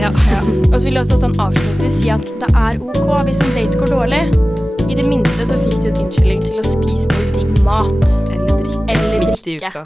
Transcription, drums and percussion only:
0.18 kick, closed hi-hat, cabasa
0.42 closed hi-hat, cabasa
0.64 kick, closed hi-hat, cabasa
0.88 closed hi-hat
1.10 kick, closed hi-hat, cabasa
1.34 closed hi-hat, cabasa
1.56 snare, closed hi-hat, cabasa
1.80 closed hi-hat
2.02 closed hi-hat, cabasa
2.26 closed hi-hat, cabasa
2.48 kick, closed hi-hat, cabasa
2.72 closed hi-hat
2.95 closed hi-hat, cabasa
3.18 closed hi-hat, cabasa
3.41 snare, closed hi-hat, cabasa
3.64 closed hi-hat
3.87 closed hi-hat, cabasa
4.11 closed hi-hat, cabasa
4.33 kick, closed hi-hat, cabasa
4.57 closed hi-hat
4.79 closed hi-hat, cabasa
5.03 closed hi-hat, cabasa
5.25 snare, closed hi-hat, cabasa
5.49 closed hi-hat
5.71 closed hi-hat, cabasa
5.95 closed hi-hat, cabasa
6.18 kick, closed hi-hat, cabasa
6.41 closed hi-hat
6.64 closed hi-hat, cabasa
6.88 closed hi-hat, cabasa
7.10 snare, closed hi-hat, cabasa
7.34 closed hi-hat
7.56 kick, closed hi-hat, cabasa
7.80 closed hi-hat, cabasa
8.02 kick, closed hi-hat, cabasa
8.26 closed hi-hat
8.48 kick, closed hi-hat, cabasa
8.72 closed hi-hat, cabasa
8.95 snare, closed hi-hat, cabasa
9.18 closed hi-hat

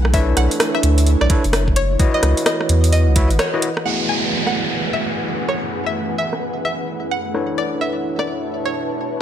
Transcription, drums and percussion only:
0.05 cross-stick
0.14 kick, closed hi-hat
0.37 cross-stick, closed hi-hat
0.51 closed hi-hat
0.60 cross-stick, closed hi-hat
0.75 cross-stick
0.83 closed hi-hat
0.98 closed hi-hat
1.07 closed hi-hat
1.21 cross-stick
1.30 kick, closed hi-hat
1.44 closed hi-hat
1.53 cross-stick, closed hi-hat
1.68 kick
1.76 closed hi-hat
2.00 kick, closed hi-hat
2.23 cross-stick, closed hi-hat
2.37 closed hi-hat
2.46 cross-stick, closed hi-hat
2.61 cross-stick
2.69 closed hi-hat
2.84 closed hi-hat
2.93 closed hi-hat
3.16 kick, closed hi-hat
3.30 closed hi-hat
3.39 cross-stick, closed hi-hat
3.62 closed hi-hat
3.77 cross-stick
4.09 closed hi-hat
4.47 cross-stick
4.55 closed hi-hat
5.02 closed hi-hat
5.48 cross-stick
5.95 closed hi-hat
6.33 cross-stick
6.41 closed hi-hat
6.88 closed hi-hat
7.35 cross-stick, closed hi-hat
7.81 closed hi-hat
8.19 cross-stick
8.28 closed hi-hat
8.74 closed hi-hat

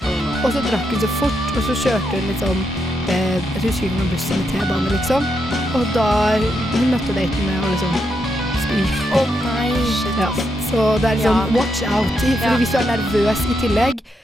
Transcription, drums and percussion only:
0.02 kick, open hi-hat
0.33 open hi-hat
0.63 snare, open hi-hat
0.93 open hi-hat
1.24 kick, open hi-hat
1.54 kick, open hi-hat
1.85 snare, open hi-hat
2.15 open hi-hat
2.46 kick, open hi-hat
2.77 open hi-hat
3.07 snare, open hi-hat
3.38 open hi-hat
3.68 kick, open hi-hat
3.98 kick, open hi-hat
4.29 snare, open hi-hat
4.60 open hi-hat
4.89 kick, open hi-hat
5.20 open hi-hat
5.50 snare, open hi-hat
5.81 open hi-hat
6.11 kick, open hi-hat
6.41 kick, open hi-hat
6.72 snare, open hi-hat
7.02 open hi-hat
7.32 kick, open hi-hat
7.63 open hi-hat
7.93 snare, open hi-hat
8.24 open hi-hat
8.54 kick, open hi-hat
8.84 kick, open hi-hat
9.14 snare, open hi-hat
9.46 open hi-hat
9.75 kick, open hi-hat
10.05 open hi-hat
10.36 snare, open hi-hat
10.67 open hi-hat
10.96 kick, open hi-hat
11.27 kick, open hi-hat
11.57 snare, open hi-hat
11.89 snare
12.03 floor tom
12.18 kick, open hi-hat, splash
12.49 open hi-hat
12.78 snare, open hi-hat
13.09 open hi-hat
13.39 kick, open hi-hat
13.70 kick, open hi-hat

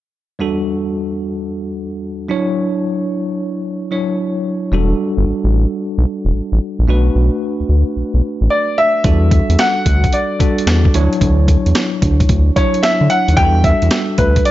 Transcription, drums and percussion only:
9.04 kick, closed hi-hat
9.31 kick, closed hi-hat
9.50 closed hi-hat
9.59 snare, closed hi-hat
9.86 kick, closed hi-hat
10.04 kick, closed hi-hat
10.13 closed hi-hat
10.40 kick, closed hi-hat
10.58 closed hi-hat
10.67 snare, closed hi-hat
10.85 kick
10.94 closed hi-hat
11.13 closed hi-hat
11.21 kick, closed hi-hat
11.48 kick, closed hi-hat
11.66 closed hi-hat
11.75 snare, closed hi-hat
12.02 kick, closed hi-hat
12.20 kick, closed hi-hat
12.29 kick, closed hi-hat
12.56 kick, closed hi-hat
12.74 closed hi-hat
12.83 snare, closed hi-hat
13.10 closed hi-hat
13.28 closed hi-hat
13.37 kick, closed hi-hat
13.64 kick, closed hi-hat
13.82 closed hi-hat
13.91 snare, closed hi-hat
14.18 kick, closed hi-hat
14.36 kick, closed hi-hat
14.45 closed hi-hat

